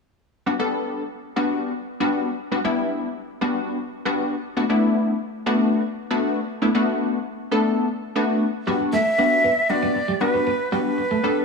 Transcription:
0.46 0.54 G3 medium
0.46 0.54 B3 medium
0.46 0.54 D4 medium
0.46 0.54 F#4 medium
0.59 1.03 G3 medium
0.59 1.03 B3 medium
0.59 1.03 D4 medium
0.59 1.03 A4 loud
1.36 1.73 G3 medium
1.36 1.73 B3 medium
1.36 1.73 D4 medium
1.36 1.73 F#4 loud
2.00 2.29 G3 medium
2.00 2.30 B3 medium
2.00 2.30 D4 medium
2.00 2.30 F#4 loud
2.51 2.59 G3 medium
2.51 2.59 B3 medium
2.51 2.59 D4 medium
2.51 2.59 F#4 loud
2.64 3.08 G3 medium
2.64 3.08 B3 medium
2.64 3.08 D4 medium
2.64 3.08 E4 loud
3.41 3.78 G3 medium
3.41 3.78 B3 medium
3.41 3.78 D4 medium
3.41 3.78 F#4 loud
4.05 4.35 G3 medium
4.05 4.35 B3 medium
4.05 4.35 D4 medium
4.05 4.35 F#4 loud
4.57 4.64 A3 medium
4.57 4.64 B3 medium
4.57 4.64 D4 medium
4.57 4.64 F#4 loud
4.69 5.13 A3 medium
4.69 5.13 B3 medium
4.69 5.13 D4 medium
4.69 5.13 E4 medium
5.46 5.83 A3 loud
5.46 5.83 B3 medium
5.46 5.83 D4 medium
5.46 5.83 F#4 loud
6.11 6.40 A3 loud
6.11 6.40 B3 medium
6.11 6.40 D4 medium
6.11 6.40 F#4 loud
6.62 6.69 A3 medium
6.62 6.69 B3 medium
6.62 6.69 D4 medium
6.62 6.69 E4 loud
6.75 7.18 A3 medium
6.75 7.18 B3 medium
6.75 7.19 D4 medium
6.75 7.19 F#4 loud
7.51 7.88 A3 medium
7.51 7.88 B3 medium
7.51 7.88 D4 medium
7.51 7.88 A4 loud
8.15 8.45 A3 medium
8.15 8.45 B3 medium
8.15 8.45 D4 medium
8.15 8.45 F#4 loud
8.67 8.96 G3 medium
8.67 8.75 G3 medium
8.67 8.96 B3 medium
8.67 8.96 D4 medium
8.67 8.96 F#4 loud
8.80 muted clean electric guitar stroke soft
8.93 9.01 A3 medium
8.93 9.71 E5 loud
9.18 9.47 G3 medium
9.18 9.48 B3 medium
9.18 9.48 D4 medium
9.18 9.48 F#4 medium
9.44 9.52 B3 medium
9.70 9.99 G3 medium
9.70 9.99 B3 medium
9.70 9.99 D4 medium
9.70 9.99 F#4 medium
9.70 10.22 D5 loud
9.83 9.91 B3 medium
9.95 muted clean electric guitar stroke soft
10.08 10.16 G3 medium
10.21 10.50 G3 medium
10.21 10.50 B3 medium
10.21 10.50 D4 medium
10.21 10.50 F#4 medium
10.21 10.72 B4 medium
10.21 muted clean electric guitar stroke soft
10.34 10.42 B3 medium
10.47 10.55 B3 medium
10.72 11.01 G3 medium
10.72 10.80 G3 medium
10.72 11.01 B3 medium
10.72 11.01 D4 medium
10.72 11.02 F#4 medium
10.72 11.45 B4 medium
10.98 muted clean electric guitar stroke soft
11.11 11.19 A3 medium
11.23 11.45 G3 medium
11.23 11.45 B3 medium
11.23 11.45 D4 medium
11.23 11.45 A4 medium
11.23 muted clean electric guitar stroke soft

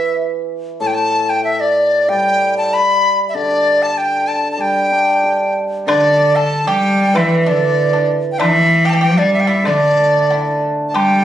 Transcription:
0.00 1.46 E3 soft
0.00 0.17 E5 medium
0.80 2.73 A2 soft
0.80 0.88 A5 medium
0.87 0.96 G5 medium
0.94 1.31 A5 medium
1.29 1.43 G5 medium
1.44 1.62 E5 medium
1.60 2.10 D5 medium
2.08 3.96 G3 medium
2.08 2.57 G5 medium
2.58 2.75 A5 medium
2.73 3.20 B5 medium
3.29 3.36 E5 medium
3.34 5.23 D3 medium
3.34 3.84 D5 medium
3.82 3.99 A5 medium
3.98 4.29 G5 medium
4.28 4.51 A5 medium
4.52 4.62 A5 medium
4.57 6.51 G3 soft
4.57 5.57 G5 medium
4.91 6.20 D4 soft
5.24 6.52 G4 soft
5.87 7.77 D3 medium
5.87 6.64 D3 medium
5.87 6.33 D4 medium
5.87 6.37 D5 medium
5.87 high woodblock medium
6.36 6.66 A4 medium
6.36 6.69 A5 medium
6.67 7.16 G3 medium
6.67 7.12 G4 medium
6.67 7.19 G5 medium
7.14 9.01 E3 medium
7.14 7.50 E3 medium
7.14 7.44 E4 medium
7.14 7.39 E5 medium
7.14 high woodblock medium
7.40 7.49 E5 medium
7.46 8.10 D3 medium
7.46 7.90 D4 medium
7.46 8.10 D5 medium
7.93 8.08 D4 medium
8.32 8.40 G5 medium
8.38 9.04 E3 medium
8.38 8.83 E4 medium
8.38 8.87 E5 loud
8.38 high woodblock medium
8.85 8.92 G4 medium
8.85 8.91 G5 medium
8.89 9.00 G4 medium
8.89 8.96 A5 medium
8.95 9.02 G5 medium
9.01 9.67 G3 medium
9.01 9.16 G4 medium
9.01 9.19 G5 medium
9.17 9.45 D4 medium
9.17 9.33 D5 medium
9.34 9.42 E5 medium
9.40 9.49 G5 medium
9.47 9.64 E4 medium
9.47 9.67 E5 medium
9.63 11.24 D3 medium
9.63 10.62 D3 medium
9.63 10.26 D4 medium
9.63 10.62 D5 medium
9.63 high woodblock medium
9.98 11.24 A3 soft
10.30 11.24 D4 soft
10.30 10.60 E4 medium
10.30 low woodblock soft
10.88 10.98 A5 medium
10.93 11.24 G3 medium
10.93 11.24 G4 medium
10.93 11.24 G5 medium
10.93 high woodblock medium

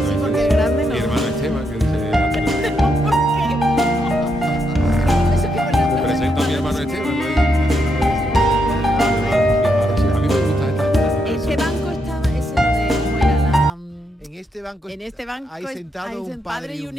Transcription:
0.00 0.14 D2 medium
0.00 0.58 G2 medium
0.00 1.15 G3 medium
0.00 0.46 A#3 medium
0.00 0.82 A#3 medium
0.00 0.57 D4 medium
0.00 0.47 G4 medium
0.00 0.48 A#4 medium
0.00 0.36 C5 medium
0.00 shaker medium
0.17 shaker medium
0.34 0.51 D5 medium
0.34 shaker medium
0.50 0.96 D#2 loud
0.50 2.75 A#3 medium
0.50 2.76 G4 medium
0.50 1.12 D#5 medium
0.50 kick loud
0.50 shaker medium
0.54 2.77 D#5 medium
0.66 shaker medium
0.83 3.45 A#3 medium
0.83 shaker medium
0.99 1.45 D2 medium
0.99 shaker medium
1.15 2.46 G3 medium
1.15 snare loud
1.15 shaker medium
1.33 shaker soft
1.49 1.94 C2 medium
1.65 shaker soft
1.80 2.79 D#3 medium
1.80 kick medium
1.80 shaker medium
1.98 shaker medium
2.13 2.76 A#1 medium
2.13 2.86 D#4 medium
2.13 2.81 F5 medium
2.13 kick medium
2.31 shaker medium
2.46 2.86 G3 medium
2.46 snare loud
2.46 shaker medium
2.63 shaker medium
2.78 4.06 D2 medium
2.78 3.12 D3 medium
2.78 5.36 A#3 medium
2.78 5.37 F4 medium
2.78 2.86 G5 medium
2.78 kick loud
2.82 5.38 F5 medium
2.95 shaker medium
3.12 4.42 D3 medium
3.12 3.62 A#5 loud
3.12 shaker medium
3.28 shaker soft
3.45 5.80 A#3 medium
3.61 3.78 G5 medium
3.61 shaker medium
3.77 5.07 F3 medium
3.77 4.11 F5 medium
3.77 snare loud
3.77 shaker medium
3.94 shaker soft
4.09 4.71 G1 medium
4.09 4.18 D#5 medium
4.09 shaker soft
4.27 shaker soft
4.41 5.72 D3 medium
4.41 5.09 F5 medium
4.41 shaker medium
4.59 shaker soft
4.75 5.37 F1 loud
4.75 5.80 D4 medium
4.75 kick medium
4.92 shaker medium
5.07 5.80 F3 medium
5.07 5.59 G5 medium
5.07 snare loud
5.07 shaker medium
5.25 shaker soft
5.58 5.63 F5 medium
5.58 shaker medium
5.72 6.19 D#2 loud
5.72 7.03 D#3 medium
5.72 8.30 C4 medium
5.72 8.31 G4 medium
5.72 6.35 G5 medium
5.72 kick loud
5.72 shaker medium
5.76 8.32 D#5 medium
5.90 shaker medium
6.07 8.41 C4 medium
6.07 shaker medium
6.22 6.68 F2 medium
6.22 shaker medium
6.39 7.69 G3 medium
6.39 snare loud
6.39 shaker medium
6.56 shaker soft
6.71 7.16 D#2 medium
6.71 shaker medium
6.88 7.05 C4 medium
6.88 shaker soft
7.04 7.22 D4 medium
7.04 shaker medium
7.20 7.51 D#4 medium
7.20 shaker medium
7.36 7.98 D2 loud
7.36 8.41 D#4 medium
7.36 8.04 F5 medium
7.36 kick medium
7.53 8.31 C4 medium
7.53 shaker soft
7.69 8.99 G3 medium
7.69 snare loud
7.69 shaker medium
7.86 shaker soft
8.01 8.32 F1 medium
8.01 8.35 G5 medium
8.01 kick medium
8.01 shaker medium
8.18 shaker medium
8.32 9.28 G1 loud
8.32 9.63 G2 medium
8.32 10.90 A#3 medium
8.32 10.90 G4 medium
8.32 10.91 A#4 medium
8.32 8.85 A#5 loud
8.32 kick medium
8.32 crash medium
8.36 10.92 G5 medium
8.51 shaker soft
8.66 11.27 A#3 medium
8.66 shaker medium
8.84 9.00 G5 medium
8.84 shaker medium
8.99 10.30 G3 medium
8.99 9.33 F5 medium
8.99 snare loud
8.99 shaker medium
9.17 shaker soft
9.31 9.93 A#1 medium
9.31 9.66 D#5 loud
9.31 shaker medium
9.49 shaker soft
9.64 11.01 G2 loud
9.64 10.32 D5 medium
9.64 shaker medium
9.81 shaker medium
9.97 10.58 D2 medium
9.97 11.01 D4 medium
9.97 kick medium
9.97 shaker soft
10.13 shaker medium
10.28 11.59 G3 medium
10.28 10.80 C5 medium
10.28 snare loud
10.28 shaker medium
10.45 shaker medium
10.78 10.96 D5 medium
10.78 shaker medium
10.93 11.40 D#2 loud
10.93 13.18 D#4 medium
10.93 13.19 G4 medium
10.93 13.19 A#4 medium
10.93 11.56 D#5 medium
10.93 kick loud
10.93 shaker medium
10.97 13.20 G5 medium
11.09 shaker medium
11.27 13.70 A#3 medium
11.43 11.88 D2 medium
11.43 shaker medium
11.58 12.90 G3 medium
11.58 snare loud
11.58 shaker medium
11.76 shaker soft
11.92 12.37 C2 medium
12.08 shaker soft
12.23 13.22 D#3 medium
12.23 kick loud
12.23 shaker medium
12.41 shaker medium
12.57 13.19 A#1 medium
12.57 13.30 D#4 medium
12.57 13.24 F5 loud
12.57 kick medium
12.73 shaker medium
12.89 13.30 G3 medium
12.89 snare loud
12.89 shaker medium
13.05 shaker medium
13.20 13.70 D2 loud
13.20 13.53 D3 medium
13.20 13.70 A#3 medium
13.20 13.70 F4 medium
13.20 13.70 A#4 medium
13.20 13.70 F5 medium
13.20 13.28 G5 medium
13.20 kick loud
13.38 shaker medium
13.53 13.70 D3 medium
13.53 13.70 A#5 loud
13.53 shaker medium

